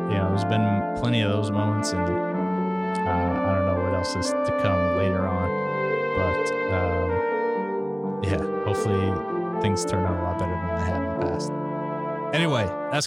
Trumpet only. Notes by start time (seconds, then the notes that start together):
Already playing: G4
0.33 F4
1.28 D4
2.33 A4
3.29 D5
3.77 C5
4.25 D5
5.20 C5
7.10 A#4
8.02 G4
9.53 A4
10.06 E4
11.19 E4
12.37 D4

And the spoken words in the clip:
you know, there's been plenty of those moments. And uh, I don't know what else is to come later on. But um, yeah, hopefully things turn out a lot better than they have in the past. Anyway, that's